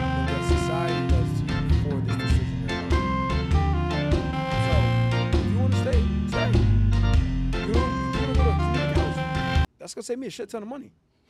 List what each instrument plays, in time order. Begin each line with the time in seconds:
Already playing: upright bass D#2, clean electric guitar F2 C3, tenor saxophone C4
0.26 clean electric guitar F2, tonewheel organ A3 C4 F4 A4, tenor saxophone F4, snare, ride
0.49 upright bass D2, clean electric guitar F2 C3, kick, snare, ride
0.87 clean electric guitar F2 C3, tonewheel organ A3 C4 F4 A4, snare, ride
1.09 upright bass A1, clean electric guitar F2 D3, kick, snare, ride
1.48 upright bass F1, clean electric guitar F2 D3, tonewheel organ A3 C4 F4 A4, snare, ride
1.69 upright bass A1, clean electric guitar F2 D#3, kick, snare
1.90 mid tom
2.08 clean electric guitar F2 C3, tonewheel organ F4 A4, floor tom
2.19 tonewheel organ A3 C4 F4 A4
2.30 upright bass F1, clean electric guitar F2 C3, kick, snare, ride
2.68 clean electric guitar F2 C3, tonewheel organ A3 C4 F4 A4, snare, ride
2.90 upright bass C2, clean electric guitar F2 C3, tenor saxophone C5, kick, snare, ride
3.29 upright bass D2, clean electric guitar F2 C3, tonewheel organ A3 C4 F4 A4, snare, ride
3.34 tenor saxophone A4
3.51 upright bass D#2, clean electric guitar F2 D3, tenor saxophone G4, kick, snare, ride
3.74 tenor saxophone F4
3.90 clean electric guitar F2 D3, tonewheel organ A3 C4 F4 A4, snare, ride
3.94 tenor saxophone D4
4.11 upright bass D2, clean electric guitar F2 D#3, tenor saxophone C4, kick, snare, ride
4.33 tenor saxophone C4
4.50 upright bass A1, clean electric guitar F2 C3, tonewheel organ F4 A4, snare, ride
4.62 tonewheel organ A3 C4 F4 A4
4.71 upright bass A#1, clean electric guitar A#2 F3, kick, snare, ride
5.11 clean electric guitar A#2 F3, tonewheel organ A#3 D4 F4 A#4, snare, ride
5.32 upright bass G2, clean electric guitar A#2 F3, kick, snare, ride
5.72 clean electric guitar A#2 F3, tonewheel organ A#3 D4 F4 A#4, snare, ride
5.93 upright bass D2, clean electric guitar A#2 G3, kick, snare, ride
6.32 upright bass A#1, clean electric guitar A#2 G3, tonewheel organ A#3 D4 F4 A#4, snare, ride
6.53 upright bass G1, clean electric guitar A#2 G#3, kick, snare, ride
6.91 clean electric guitar A#2 F3, tonewheel organ F4 A#4, snare, ride
7.03 tonewheel organ A#3 D4 F4 A#4
7.13 upright bass F1, clean electric guitar F2 C3, kick, snare, ride
7.53 clean electric guitar F2 C3, tonewheel organ A3 C4 F4 A4, snare, ride
7.74 upright bass C2, clean electric guitar F2 C3, tenor saxophone C5, kick, snare, ride
8.13 upright bass D2, clean electric guitar F2 C3, tonewheel organ A3 C4 F4 A4, snare, ride
8.18 tenor saxophone A4
8.35 upright bass D#2, clean electric guitar F2 D3, tenor saxophone G4, kick, snare, ride
8.59 tenor saxophone F4
8.74 clean electric guitar F2 D3, tonewheel organ A3 C4 F4 A4, snare, ride
8.78 tenor saxophone D4
8.95 upright bass D2, clean electric guitar F2 D#3, tenor saxophone C4, kick, snare, ride
9.17 tenor saxophone C4
9.34 clean electric guitar F2 C3, upright bass F2, tonewheel organ F4 A4, snare, ride
9.46 tonewheel organ A3 C4 F4 C5
9.55 upright bass D#2, clean electric guitar F2 C3, kick, snare, ride